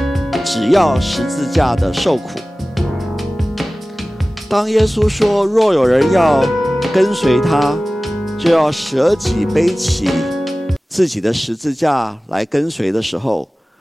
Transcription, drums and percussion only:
0.15 kick, shaker
0.33 snare, closed hi-hat, shaker
0.56 shaker
0.74 closed hi-hat, shaker
0.96 kick, shaker
1.13 closed hi-hat, shaker
1.37 shaker
1.55 kick, closed hi-hat
1.78 kick, shaker
1.97 snare, closed hi-hat, shaker
2.17 shaker
2.37 closed hi-hat, shaker
2.60 shaker
2.77 kick, closed hi-hat, shaker
3.00 shaker
3.18 closed hi-hat, shaker
3.39 kick, shaker
3.58 snare, closed hi-hat, shaker
3.81 shaker
3.99 closed hi-hat, shaker
4.20 kick, shaker
4.37 closed hi-hat, shaker
4.61 shaker
4.79 kick, closed hi-hat
5.02 kick, shaker
5.21 snare, closed hi-hat, shaker
5.42 shaker
5.61 closed hi-hat, shaker
5.84 shaker
6.01 closed hi-hat, shaker
6.25 snare, shaker
6.42 closed hi-hat, shaker
6.65 shaker
6.82 snare, closed hi-hat, shaker
7.05 shaker
7.23 closed hi-hat, shaker
7.46 shaker
7.62 closed hi-hat, shaker
7.86 shaker
8.03 closed hi-hat, shaker
8.27 shaker
8.46 snare, closed hi-hat, shaker
8.67 shaker
8.86 closed hi-hat, shaker
9.09 shaker
9.26 kick, closed hi-hat, shaker
9.49 shaker
9.67 closed hi-hat, shaker
9.88 kick, shaker
10.06 snare, closed hi-hat, shaker
10.31 shaker
10.47 closed hi-hat, shaker
10.69 kick, shaker

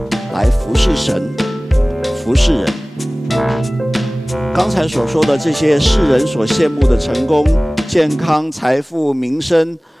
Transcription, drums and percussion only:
0.12 snare, closed hi-hat
0.44 kick, shaker
0.75 kick, closed hi-hat
1.08 shaker
1.38 snare, closed hi-hat
1.71 kick, shaker
2.04 closed hi-hat
2.35 kick, shaker
2.67 snare, closed hi-hat
3.00 shaker
3.31 closed hi-hat
3.49 snare
3.64 shaker
3.94 snare, closed hi-hat
4.28 shaker
4.60 closed hi-hat
4.92 closed hi-hat, shaker
5.22 snare, closed hi-hat
5.55 shaker
5.86 kick, closed hi-hat
6.19 shaker
6.49 snare, closed hi-hat
6.82 kick, shaker
7.15 closed hi-hat
7.46 kick, shaker
7.77 snare, closed hi-hat
8.10 shaker

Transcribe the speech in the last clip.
来服侍神、服侍人。刚才所说的这些世人所羡慕的成功、健康、财富、名声、